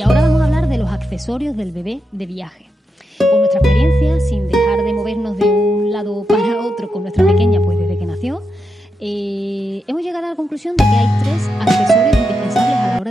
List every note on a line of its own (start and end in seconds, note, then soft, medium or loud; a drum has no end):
0.06 3.57 B1 medium
0.10 2.71 D#5 medium
3.20 3.64 C#5 medium
3.61 7.14 C#2 medium
3.61 4.53 B4 medium
4.53 5.37 A#4 medium
5.41 6.29 G#4 medium
6.29 6.90 A#4 medium
6.90 7.14 G#4 medium
7.18 10.74 F#2 medium
7.18 9.84 G#4 medium
10.78 12.99 G#2 medium
10.78 12.99 B2 medium
10.78 12.55 G#3 medium
10.78 12.99 F#4 medium
10.78 11.67 G#5 loud
10.78 kick medium
10.78 crash medium
11.24 ride soft
11.67 11.89 F#5 medium
11.67 snare medium
11.67 ride medium
11.89 12.12 E5 medium
12.13 12.55 D#5 loud
12.13 kick medium
12.13 ride medium
12.56 12.99 A#3 medium
12.56 12.99 F#5 medium
12.56 ride medium